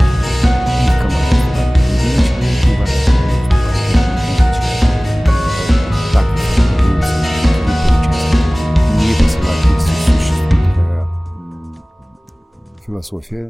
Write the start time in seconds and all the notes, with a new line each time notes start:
Already playing: C#5 C#6
0.00 B1 B2 D#3 F#3 B3 D#4 F#4 G#5 D#6, kick, hi-hat pedal, open hi-hat
0.20 B1 F#3 B3 D#4 F#4 A#4, hi-hat pedal, open hi-hat
0.42 D#3 F#3 B3 D#4 F#4 C#5 F#5, kick, snare, hi-hat pedal, open hi-hat
0.66 B1 F#3 B3 D#4 G#4 B4, hi-hat pedal, open hi-hat
0.86 B1 B2 D#3 F#3 B3 D#4 F#4 A#4 F#5, kick, hi-hat pedal, open hi-hat
1.09 C#2 F#3 B3 D#4 F#4 A#4, hi-hat pedal, open hi-hat
1.21 B4
1.31 B1 D#3 F#3 B3 D#4 G#4, kick, snare, hi-hat pedal, open hi-hat
1.53 B1 F#3 B3 D#4 F#4 D#5, hi-hat pedal, open hi-hat
1.74 B1 B2 D#3 F#3 B3 D#4 F#4, kick, hi-hat pedal, open hi-hat
1.96 B1 F#3 B3 D#4 F#4 A#4, hi-hat pedal, open hi-hat
2.18 D#3 F#3 B3 D#4 F#4 C#5, kick, snare, hi-hat pedal, open hi-hat
2.39 B1 F#3 B3 D#4 G#4 B4, hi-hat pedal, open hi-hat
2.61 B1 B2 D#3 F#3 B3 D#4 F#4 B4, kick, hi-hat pedal, open hi-hat
2.84 C#2 F#3 B3 D#4 F#4 A#4, hi-hat pedal, open hi-hat
3.06 B1 D#3 F#3 B3 D#4 G#4 B4, kick, snare, open hi-hat
3.28 B1 F#3 B3 D#4 F#4, hi-hat pedal, open hi-hat
3.50 G#1 G#2 B2 D#3 F#3 G#3 B3 D#4 F#4 G#5 D#6, kick, hi-hat pedal, open hi-hat
3.72 G#1 F#3 B3 D#4 F#4 A#4, hi-hat pedal, open hi-hat
3.94 D#3 F#3 B3 D#4 G#4 C#5 F#5, kick, snare, hi-hat pedal, open hi-hat
4.16 G#1 F#3 B3 D#4 G#4 B4, hi-hat pedal, open hi-hat
4.38 G#1 G#2 D#3 F#3 B3 D#4 F#4 A#4 F#5, kick, hi-hat pedal, open hi-hat
4.60 A#1 F#3 B3 D#4 F#4 A#4, hi-hat pedal, open hi-hat
4.81 G#1 D#3 F#3 B3 D#4 G#4 D#5, kick, snare, hi-hat pedal, open hi-hat
5.03 G#1 F#3 B3 D#4 F#4, hi-hat pedal, open hi-hat
5.25 G#1 G#2 D#3 F#3 B3 D#4 G#4 C#5 F#6, kick, hi-hat pedal, open hi-hat
5.47 G#1 F#3 B3 D#4 G#4 B4, hi-hat pedal, open hi-hat
5.68 D#3 F#3 B3 D#4 G#4 C#5 E6, kick, snare, hi-hat pedal, open hi-hat
5.90 G#1 F#3 B3 D#4 G#4 B4 D#6, hi-hat pedal, open hi-hat
6.10 G#1 G#2 D#3 F#3 B3 D#4 F#4 A#4, kick, hi-hat pedal, open hi-hat
6.33 A#1 F#3 B3 D#4 F#4 A#4, hi-hat pedal, open hi-hat
6.56 G#1 D#3 F#3 B3 D#4 G#4 A#4, kick, snare, hi-hat pedal, open hi-hat
6.77 D#2 D#3 F#3 A#3 D#4 F#4 D#6, kick, hi-hat pedal, open hi-hat
6.98 D#3 F#3 A#3 D#4 F#4, hi-hat pedal, open hi-hat
7.02 F#5
7.20 D#2 F#3 A#3 D#4 F#4 A#4 E5, hi-hat pedal, open hi-hat
7.42 D#3 F#3 A#3 D#4 A#4 C#5 C#6, kick, snare, hi-hat pedal, open hi-hat
7.63 D#2 F#3 A#3 D#4 G#4 B4, hi-hat pedal, open hi-hat
7.68 F#5
7.86 D#2 D#3 F#3 A#3 D#4 F#4 A#4 D#6, kick, hi-hat pedal, open hi-hat
8.09 D#2 F#3 A#3 D#4 F#4 A#4, hi-hat pedal, open hi-hat
8.31 D#2 D#3 F#3 A#3 D#4 G#4 C#6, kick, snare, hi-hat pedal, open hi-hat
8.54 D#2 F#3 A#3 D#4 F#4 B5, hi-hat pedal, open hi-hat
8.75 D#2 D#3 F#3 A#3 D#4 F#4 A#5, kick, hi-hat pedal, open hi-hat
8.97 D#2 F#3 A#3 D#4 F#4 A#4 A#5, hi-hat pedal, open hi-hat
9.19 D#3 F#3 A#3 D#4 A#4 C#5 C#6, kick, snare, open hi-hat
9.41 D#2 F#3 A#3 D#4 G#4 B4 D#6, hi-hat pedal, open hi-hat
9.63 D#2 D#3 F#3 A#3 D#4 F#4 A#4 D#6, kick, hi-hat pedal, open hi-hat
9.84 E2 A#3 D#4 E4 G#4, hi-hat pedal, open hi-hat
9.89 F#3
10.07 D#2 D#3 F#3 A#3 D#4 F#4 A#5, kick, snare, hi-hat pedal, open hi-hat
10.28 D#2 A#3 D#4 F#4 A#4, hi-hat pedal, open hi-hat
10.32 F#3
10.49 F#1 F#3 G#3 A#3 C#4 F#4 G#4 A#5, kick, floor tom
10.54 F#4 A#4